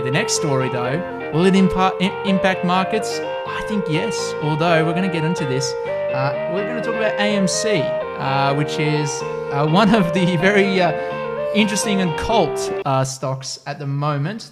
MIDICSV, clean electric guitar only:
0, 0, Header, 1, 2, 480
1, 0, Start_track
1, 0, Key_signature, -2, "minor"
1, 0, Tempo, 478088
1, 839, Time_signature, 4, 2, 24, 8
1, 12874, End_track
2, 0, Start_track
2, 0, Title_t, "Clean electric guitar"
2, 0, Program_c, 0, 27
2, 130, Note_on_c, 0, 70, 69
2, 139, Note_on_c, 0, 67, 56
2, 360, Note_off_c, 0, 70, 0
2, 364, Note_on_c, 0, 72, 68
2, 369, Note_off_c, 0, 67, 0
2, 373, Note_on_c, 0, 69, 60
2, 602, Note_off_c, 0, 72, 0
2, 606, Note_off_c, 0, 69, 0
2, 606, Note_on_c, 0, 70, 68
2, 613, Note_on_c, 0, 67, 52
2, 842, Note_off_c, 0, 70, 0
2, 843, Note_on_c, 0, 65, 94
2, 846, Note_off_c, 0, 67, 0
2, 850, Note_on_c, 0, 60, 73
2, 1179, Note_off_c, 0, 65, 0
2, 1183, Note_off_c, 0, 60, 0
2, 1206, Note_on_c, 0, 67, 73
2, 1214, Note_on_c, 0, 63, 54
2, 1322, Note_off_c, 0, 67, 0
2, 1326, Note_off_c, 0, 63, 0
2, 1329, Note_on_c, 0, 69, 72
2, 1335, Note_on_c, 0, 65, 55
2, 1564, Note_off_c, 0, 69, 0
2, 1566, Note_on_c, 0, 72, 80
2, 1567, Note_off_c, 0, 65, 0
2, 1576, Note_on_c, 0, 69, 61
2, 2013, Note_off_c, 0, 72, 0
2, 2019, Note_off_c, 0, 69, 0
2, 2044, Note_on_c, 0, 70, 75
2, 2053, Note_on_c, 0, 67, 57
2, 2280, Note_off_c, 0, 70, 0
2, 2284, Note_on_c, 0, 72, 78
2, 2286, Note_off_c, 0, 67, 0
2, 2292, Note_on_c, 0, 69, 62
2, 2509, Note_off_c, 0, 69, 0
2, 2521, Note_off_c, 0, 72, 0
2, 2521, Note_on_c, 0, 69, 71
2, 2530, Note_on_c, 0, 65, 54
2, 2748, Note_off_c, 0, 65, 0
2, 2756, Note_off_c, 0, 69, 0
2, 2760, Note_on_c, 0, 65, 85
2, 2767, Note_on_c, 0, 62, 66
2, 3097, Note_off_c, 0, 65, 0
2, 3101, Note_off_c, 0, 62, 0
2, 3122, Note_on_c, 0, 67, 68
2, 3127, Note_on_c, 0, 63, 57
2, 3236, Note_off_c, 0, 67, 0
2, 3241, Note_on_c, 0, 70, 69
2, 3242, Note_off_c, 0, 63, 0
2, 3248, Note_on_c, 0, 67, 54
2, 3479, Note_off_c, 0, 70, 0
2, 3483, Note_off_c, 0, 67, 0
2, 3483, Note_on_c, 0, 72, 86
2, 3487, Note_on_c, 0, 69, 67
2, 3932, Note_off_c, 0, 72, 0
2, 3934, Note_off_c, 0, 69, 0
2, 3961, Note_on_c, 0, 70, 75
2, 3965, Note_on_c, 0, 67, 60
2, 4194, Note_off_c, 0, 67, 0
2, 4196, Note_off_c, 0, 70, 0
2, 4200, Note_on_c, 0, 72, 74
2, 4206, Note_on_c, 0, 67, 60
2, 4428, Note_off_c, 0, 72, 0
2, 4432, Note_off_c, 0, 67, 0
2, 4432, Note_on_c, 0, 70, 72
2, 4444, Note_on_c, 0, 67, 53
2, 4668, Note_off_c, 0, 67, 0
2, 4672, Note_on_c, 0, 65, 95
2, 4675, Note_off_c, 0, 70, 0
2, 4680, Note_on_c, 0, 62, 73
2, 5013, Note_off_c, 0, 65, 0
2, 5018, Note_off_c, 0, 62, 0
2, 5031, Note_on_c, 0, 67, 69
2, 5037, Note_on_c, 0, 63, 55
2, 5148, Note_off_c, 0, 67, 0
2, 5153, Note_on_c, 0, 70, 69
2, 5157, Note_off_c, 0, 63, 0
2, 5160, Note_on_c, 0, 67, 53
2, 5395, Note_on_c, 0, 72, 76
2, 5396, Note_off_c, 0, 70, 0
2, 5399, Note_off_c, 0, 67, 0
2, 5401, Note_on_c, 0, 81, 58
2, 5848, Note_off_c, 0, 72, 0
2, 5851, Note_off_c, 0, 81, 0
2, 5877, Note_on_c, 0, 70, 71
2, 5883, Note_on_c, 0, 67, 58
2, 6107, Note_off_c, 0, 70, 0
2, 6110, Note_off_c, 0, 67, 0
2, 6111, Note_on_c, 0, 72, 74
2, 6122, Note_on_c, 0, 67, 58
2, 6350, Note_off_c, 0, 67, 0
2, 6350, Note_off_c, 0, 72, 0
2, 6355, Note_on_c, 0, 70, 64
2, 6362, Note_on_c, 0, 67, 55
2, 6581, Note_off_c, 0, 67, 0
2, 6593, Note_on_c, 0, 67, 81
2, 6597, Note_off_c, 0, 70, 0
2, 6601, Note_on_c, 0, 63, 60
2, 6934, Note_off_c, 0, 67, 0
2, 6938, Note_off_c, 0, 63, 0
2, 6958, Note_on_c, 0, 69, 71
2, 6964, Note_on_c, 0, 65, 52
2, 7075, Note_off_c, 0, 69, 0
2, 7080, Note_on_c, 0, 70, 64
2, 7082, Note_off_c, 0, 65, 0
2, 7087, Note_on_c, 0, 67, 51
2, 7313, Note_on_c, 0, 72, 86
2, 7319, Note_off_c, 0, 70, 0
2, 7323, Note_off_c, 0, 67, 0
2, 7323, Note_on_c, 0, 69, 59
2, 7767, Note_off_c, 0, 72, 0
2, 7772, Note_off_c, 0, 69, 0
2, 7795, Note_on_c, 0, 70, 71
2, 7803, Note_on_c, 0, 67, 61
2, 8029, Note_off_c, 0, 67, 0
2, 8032, Note_off_c, 0, 70, 0
2, 8036, Note_on_c, 0, 72, 72
2, 8041, Note_on_c, 0, 67, 56
2, 8273, Note_off_c, 0, 67, 0
2, 8274, Note_off_c, 0, 72, 0
2, 8278, Note_on_c, 0, 70, 70
2, 8285, Note_on_c, 0, 67, 55
2, 8510, Note_off_c, 0, 67, 0
2, 8519, Note_off_c, 0, 70, 0
2, 8522, Note_on_c, 0, 67, 92
2, 8531, Note_on_c, 0, 63, 77
2, 8859, Note_off_c, 0, 67, 0
2, 8864, Note_off_c, 0, 63, 0
2, 8881, Note_on_c, 0, 69, 75
2, 8889, Note_on_c, 0, 65, 55
2, 8998, Note_off_c, 0, 69, 0
2, 9002, Note_on_c, 0, 70, 71
2, 9004, Note_off_c, 0, 65, 0
2, 9014, Note_on_c, 0, 67, 56
2, 9235, Note_off_c, 0, 70, 0
2, 9240, Note_off_c, 0, 67, 0
2, 9240, Note_on_c, 0, 72, 75
2, 9244, Note_on_c, 0, 69, 58
2, 9691, Note_off_c, 0, 72, 0
2, 9693, Note_off_c, 0, 69, 0
2, 9717, Note_on_c, 0, 70, 74
2, 9725, Note_on_c, 0, 67, 57
2, 9958, Note_off_c, 0, 67, 0
2, 9958, Note_off_c, 0, 70, 0
2, 9962, Note_on_c, 0, 72, 76
2, 9970, Note_on_c, 0, 67, 60
2, 10195, Note_off_c, 0, 67, 0
2, 10197, Note_off_c, 0, 72, 0
2, 10201, Note_on_c, 0, 70, 72
2, 10207, Note_on_c, 0, 67, 52
2, 10433, Note_off_c, 0, 67, 0
2, 10437, Note_on_c, 0, 65, 85
2, 10440, Note_off_c, 0, 70, 0
2, 10445, Note_on_c, 0, 62, 64
2, 10777, Note_off_c, 0, 65, 0
2, 10781, Note_off_c, 0, 62, 0
2, 10793, Note_on_c, 0, 67, 74
2, 10802, Note_on_c, 0, 63, 56
2, 10909, Note_off_c, 0, 67, 0
2, 10913, Note_on_c, 0, 69, 67
2, 10914, Note_off_c, 0, 63, 0
2, 10918, Note_on_c, 0, 65, 56
2, 11147, Note_off_c, 0, 69, 0
2, 11148, Note_on_c, 0, 72, 87
2, 11159, Note_off_c, 0, 65, 0
2, 11159, Note_on_c, 0, 69, 63
2, 11605, Note_off_c, 0, 72, 0
2, 11610, Note_off_c, 0, 69, 0
2, 11633, Note_on_c, 0, 70, 78
2, 11643, Note_on_c, 0, 67, 57
2, 11867, Note_off_c, 0, 70, 0
2, 11871, Note_on_c, 0, 72, 75
2, 11879, Note_off_c, 0, 67, 0
2, 11883, Note_on_c, 0, 65, 63
2, 12105, Note_off_c, 0, 72, 0
2, 12109, Note_on_c, 0, 70, 73
2, 12113, Note_off_c, 0, 65, 0
2, 12117, Note_on_c, 0, 67, 56
2, 12338, Note_off_c, 0, 67, 0
2, 12350, Note_on_c, 0, 67, 93
2, 12354, Note_off_c, 0, 70, 0
2, 12359, Note_on_c, 0, 64, 78
2, 12693, Note_off_c, 0, 67, 0
2, 12698, Note_off_c, 0, 64, 0
2, 12713, Note_on_c, 0, 66, 74
2, 12723, Note_on_c, 0, 62, 59
2, 12833, Note_off_c, 0, 66, 0
2, 12837, Note_on_c, 0, 67, 70
2, 12841, Note_off_c, 0, 62, 0
2, 12843, Note_on_c, 0, 64, 56
2, 12874, Note_off_c, 0, 64, 0
2, 12874, Note_off_c, 0, 67, 0
2, 12874, End_track
0, 0, End_of_file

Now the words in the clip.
The next story, though, will it impa- impact markets? I think yes. Although we're going to get into this, uh, we're going to talk about AMC, uh, which is uh, one of the very uh, interesting and cult uh, stocks at the moment.